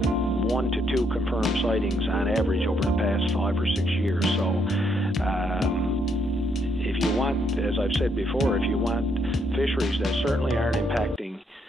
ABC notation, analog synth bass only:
X:1
M:6/8
L:1/8
Q:3/8=43
K:Bb
V:1 name="Analog synth bass" clef=bass
B,,,4- B,,, D,, | E,,2 F,,2 G,, A,,, | B,,,4- B,,, A,,, | B,,,2 C,,2 D,, G,,, |]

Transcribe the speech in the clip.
one to two confirmed sightings on average over the past five or six years. So, um, if you want, as I've said before, if you want fisheries that certainly aren't impacting